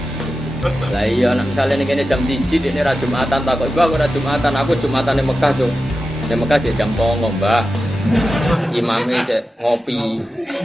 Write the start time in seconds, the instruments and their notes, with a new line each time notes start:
Already playing: picked electric bass D#1, distorted electric guitar D#2, tonewheel organ C3 G3 D4
0.18 snare, crash
0.62 picked electric bass C1, distorted electric guitar C2, kick, crash
0.93 picked electric bass G1, distorted electric guitar G2, kick, crash
1.38 crash
1.69 snare, crash
2.12 picked electric bass D#1, distorted electric guitar D#2, kick, crash
2.43 picked electric bass F1, distorted electric guitar F2, kick, crash
2.88 picked electric bass C1, distorted electric guitar C2, crash
3.17 picked electric bass D#1, distorted electric guitar D#2, snare, crash
3.65 snare
3.80 snare
3.94 picked electric bass C1, distorted electric guitar C2, kick, crash
4.38 picked electric bass A#1, distorted electric guitar A#2, kick, crash
4.69 snare, crash
5.13 picked electric bass C1, distorted electric guitar C2, kick, crash
5.45 crash
5.89 picked electric bass D#1, distorted electric guitar D#2, kick, crash
6.21 snare, crash
6.65 picked electric bass C1, distorted electric guitar C2, kick, crash
6.96 picked electric bass G1, distorted electric guitar G2, kick, crash
7.42 crash
7.73 snare, crash
8.16 picked electric bass D#1, distorted electric guitar D#2, kick, crash
8.47 picked electric bass F1, distorted electric guitar F2, kick, crash